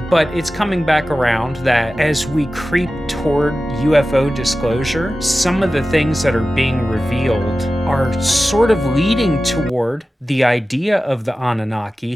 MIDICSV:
0, 0, Header, 1, 2, 480
1, 0, Start_track
1, 0, Tempo, 923077
1, 58, Time_signature, 3, 2, 24, 8
1, 1979, Tempo, 900901
1, 5117, End_track
2, 0, Start_track
2, 0, Title_t, "Pipe organ"
2, 0, Program_c, 0, 19
2, 58, Note_on_c, 0, 60, 43
2, 58, Note_on_c, 0, 69, 72
2, 60, Note_on_c, 0, 29, 53
2, 60, Note_on_c, 0, 41, 57
2, 61, Note_on_c, 0, 65, 44
2, 519, Note_off_c, 0, 69, 0
2, 523, Note_off_c, 0, 65, 0
2, 534, Note_on_c, 0, 65, 80
2, 989, Note_off_c, 0, 29, 0
2, 989, Note_off_c, 0, 41, 0
2, 989, Note_off_c, 0, 60, 0
2, 1000, Note_off_c, 0, 65, 0
2, 1008, Note_on_c, 0, 27, 58
2, 1009, Note_on_c, 0, 57, 44
2, 1009, Note_on_c, 0, 60, 44
2, 1011, Note_on_c, 0, 65, 48
2, 1012, Note_on_c, 0, 39, 60
2, 1486, Note_off_c, 0, 27, 0
2, 1486, Note_off_c, 0, 57, 0
2, 1486, Note_off_c, 0, 60, 0
2, 1487, Note_off_c, 0, 65, 0
2, 1488, Note_off_c, 0, 39, 0
2, 1497, Note_on_c, 0, 61, 46
2, 1497, Note_on_c, 0, 70, 88
2, 1498, Note_on_c, 0, 58, 50
2, 1498, Note_on_c, 0, 65, 48
2, 1499, Note_on_c, 0, 25, 52
2, 1501, Note_on_c, 0, 37, 57
2, 2195, Note_off_c, 0, 70, 0
2, 2213, Note_on_c, 0, 73, 88
2, 2419, Note_off_c, 0, 73, 0
2, 2435, Note_off_c, 0, 58, 0
2, 2435, Note_off_c, 0, 61, 0
2, 2435, Note_off_c, 0, 65, 0
2, 2436, Note_off_c, 0, 25, 0
2, 2437, Note_off_c, 0, 37, 0
2, 2457, Note_on_c, 0, 60, 49
2, 2459, Note_on_c, 0, 39, 55
2, 2459, Note_on_c, 0, 58, 53
2, 2460, Note_on_c, 0, 27, 59
2, 2460, Note_on_c, 0, 66, 49
2, 2460, Note_on_c, 0, 72, 88
2, 2924, Note_off_c, 0, 60, 0
2, 2925, Note_off_c, 0, 27, 0
2, 2925, Note_off_c, 0, 39, 0
2, 2925, Note_off_c, 0, 58, 0
2, 2925, Note_off_c, 0, 72, 0
2, 2926, Note_off_c, 0, 66, 0
2, 2943, Note_on_c, 0, 60, 53
2, 2944, Note_on_c, 0, 41, 59
2, 2945, Note_on_c, 0, 29, 55
2, 2946, Note_on_c, 0, 57, 49
2, 2946, Note_on_c, 0, 75, 101
2, 2948, Note_on_c, 0, 65, 50
2, 3640, Note_off_c, 0, 75, 0
2, 3663, Note_on_c, 0, 73, 99
2, 3864, Note_off_c, 0, 73, 0
2, 3902, Note_on_c, 0, 72, 105
2, 4359, Note_off_c, 0, 29, 0
2, 4359, Note_off_c, 0, 41, 0
2, 4359, Note_off_c, 0, 60, 0
2, 4360, Note_off_c, 0, 57, 0
2, 4361, Note_off_c, 0, 65, 0
2, 4366, Note_off_c, 0, 72, 0
2, 4377, Note_on_c, 0, 34, 68
2, 4377, Note_on_c, 0, 61, 57
2, 4379, Note_on_c, 0, 46, 66
2, 4379, Note_on_c, 0, 65, 54
2, 4380, Note_on_c, 0, 73, 100
2, 4381, Note_on_c, 0, 53, 54
2, 5079, Note_off_c, 0, 73, 0
2, 5100, Note_on_c, 0, 75, 108
2, 5117, Note_off_c, 0, 34, 0
2, 5117, Note_off_c, 0, 46, 0
2, 5117, Note_off_c, 0, 53, 0
2, 5117, Note_off_c, 0, 61, 0
2, 5117, Note_off_c, 0, 65, 0
2, 5117, Note_off_c, 0, 75, 0
2, 5117, End_track
0, 0, End_of_file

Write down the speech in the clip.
but it's coming back around that as we creep toward UFO disclosure, some of the things that are being revealed are sort of leading toward the idea of the Anunnaki